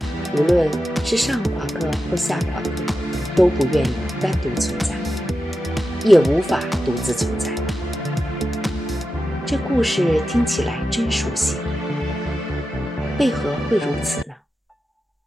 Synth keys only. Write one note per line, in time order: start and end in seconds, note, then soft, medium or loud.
0.00 0.20 B3 medium
0.00 0.20 E4 medium
0.00 0.20 G4 medium
0.00 0.20 B4 loud
0.73 1.23 B3 medium
0.73 1.23 E4 medium
0.73 1.23 G4 medium
0.73 1.23 B4 medium
0.73 0.95 E5 medium
0.97 1.42 B5 medium
1.45 2.12 A3 medium
1.45 2.12 D4 medium
1.45 2.12 F4 medium
1.45 2.12 A4 loud
2.65 3.15 A3 medium
2.65 3.15 D4 medium
2.65 3.15 F4 medium
2.65 3.15 A4 medium
3.37 4.04 A3 medium
3.37 4.04 D4 medium
3.37 4.04 F4 medium
3.37 4.04 A4 loud
4.57 5.08 A3 medium
4.57 5.07 D4 medium
4.57 5.07 F4 medium
4.57 5.07 B4 loud
4.57 4.79 E5 medium
4.81 5.04 F5 medium
5.05 5.27 A5 medium
5.29 5.96 B3 medium
5.29 5.96 E4 medium
5.29 5.96 G4 medium
5.29 5.96 B4 loud
6.49 6.99 B3 medium
6.49 6.99 E4 medium
6.49 6.99 G4 medium
6.49 6.99 D5 loud
7.21 7.88 A3 medium
7.21 7.88 D4 medium
7.21 7.88 F4 medium
7.21 7.88 A4 loud
8.41 8.91 A3 medium
8.41 8.91 D4 medium
8.41 8.91 F4 medium
8.41 8.91 A4 medium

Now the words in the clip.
无论是上夸克或下夸克，都不愿意单独存在。也无法独自存在。这故事听起来真熟悉，为何会如此呢？